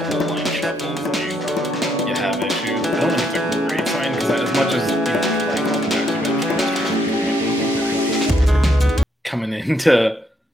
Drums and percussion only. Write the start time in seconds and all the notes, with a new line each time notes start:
0.03 snare
0.11 kick, closed hi-hat
0.20 snare, high bongo
0.28 closed hi-hat
0.37 cross-stick, snare, closed hi-hat
0.45 snare, closed hi-hat
0.62 closed hi-hat, high bongo
0.79 closed hi-hat
0.97 kick, closed hi-hat
1.05 cross-stick, high bongo
1.14 snare, closed hi-hat
1.22 kick
1.30 closed hi-hat
1.40 snare
1.48 kick, closed hi-hat
1.56 snare, high bongo
1.65 closed hi-hat
1.73 cross-stick, snare, closed hi-hat
1.82 snare, closed hi-hat
1.99 closed hi-hat, high bongo
2.15 closed hi-hat
2.33 kick, closed hi-hat
2.42 high bongo
2.50 snare, closed hi-hat
2.59 kick, cross-stick, snare
2.67 closed hi-hat
2.75 snare
2.84 kick, closed hi-hat
2.93 snare, high bongo
3.01 closed hi-hat
3.10 cross-stick, snare, closed hi-hat
3.17 snare, closed hi-hat
3.35 closed hi-hat, high bongo
3.52 closed hi-hat
3.69 kick, closed hi-hat
3.78 cross-stick, high bongo
3.86 snare, closed hi-hat
3.95 kick
4.03 closed hi-hat
4.12 snare
4.20 kick, closed hi-hat
4.29 snare, high bongo
4.37 closed hi-hat
4.45 cross-stick, snare, closed hi-hat
4.54 snare, closed hi-hat
4.71 closed hi-hat, high bongo
4.89 closed hi-hat
5.06 kick, closed hi-hat
5.15 high bongo
5.22 snare, closed hi-hat
5.31 cross-stick, snare
5.40 closed hi-hat
5.49 snare
5.57 kick, closed hi-hat
5.66 snare, high bongo
5.74 closed hi-hat
5.82 cross-stick, snare, closed hi-hat
5.91 snare, closed hi-hat
6.08 closed hi-hat, high bongo
6.25 closed hi-hat
6.42 kick, closed hi-hat
6.50 cross-stick, high bongo
6.59 snare, closed hi-hat
6.68 kick
6.75 snare, closed hi-hat
6.85 snare, closed hi-hat
8.12 snare
8.21 snare
8.29 kick, closed hi-hat
8.38 snare, closed hi-hat
8.46 closed hi-hat, shaker
8.55 cross-stick
8.64 snare, closed hi-hat
8.81 closed hi-hat, shaker
8.89 closed hi-hat
8.98 closed hi-hat